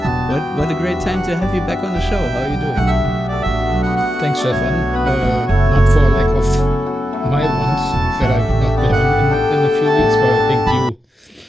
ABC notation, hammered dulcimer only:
X:1
M:5/4
L:1/8
Q:1/4=110
K:Bm
V:1 name="Hammered dulcimer"
B, G B, G D G B, G D G | A, F A, F B, F A, F B, F | A, F A, F C F A, F C F | A, G B, G D G A, G D G |]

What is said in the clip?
what what a great time to have you back on the show. How are you doing? Thanks, Stefan. Uh, not for lack of my want that I've not been on in in a few weeks, but I think you